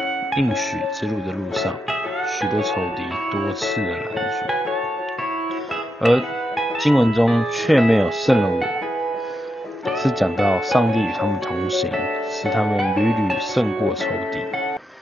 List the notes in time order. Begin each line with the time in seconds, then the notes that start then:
Already playing: C#4 E4 A4 C#5
0.00 F#5
0.32 G#5
0.47 C#4 E4 A4 C#5 A5
0.81 C#4 E4 C#5
1.06 G#5
1.32 C#4 E4 C#5
1.51 E4 F#4 A4 C#5
1.56 A4 E5
1.88 G#4 E5
2.02 E4 F#4 A4 C#5
2.08 F#5
2.41 B4 G#5
2.56 E4 F#4 A4 C#5
2.61 A5
2.89 E4 F#4 C#5
3.11 E4 C#5
3.43 E4 F#4 C#5
3.61 E4 F#4 A4 C#5 E5
4.11 E4 F#4 A4 C#5
4.17 A4 F#5
4.46 E4 F#4 B4 C#5 G#5
4.65 E4 F#4 A4 C#5 A5
4.98 E4 F#4 C#5
5.19 E4 C#5
5.49 E4 F#4 C#5
5.68 E4 G#4 B4 E5
5.72 G#4
6.05 G#4 E5
6.19 E4 G#4 B4 E5
6.23 B4 F#5
6.52 E4 G#4 E5
6.57 B4 G#5
6.70 E4 G#4 B4 E5
6.75 E5 B5
7.04 E4 G#4 E5
7.28 G#4 D5
7.56 E4 G#4 E5
7.75 E4 G#4 B4 E5
7.79 G#4
8.28 E4 G#4 B4 E5 G#5
8.62 A4 F#5
8.81 E4 G#4 B4 E5 G#5
9.14 E4 G#4 E5
9.64 E4 G#4 E5
9.83 D4 F#4 A4 C#5
9.87 A4 E5
10.35 D4 F#4 A4 C#5 F#5
10.39 A4
10.68 D4 F#4 B4 C#5 G#5
10.86 D4 F#4 A4 C#5 A5
11.19 D4 F#4 C#5
11.42 F#4 C#5
11.72 D4 F#4 C#5
11.91 D4 F#4 A4 C#5 E5
12.43 D4 F#4 A4 C#5 F#5
12.79 B4 G#5
12.95 D4 F#4 A4 C#5 A5
13.29 D4 F#4 C#5 A5
13.49 F#4 C#5
13.80 D4 F#4 C#5
13.98 C#4 E4 A4 C#5 E5
14.51 C#4 E4 A4 C#5 F#5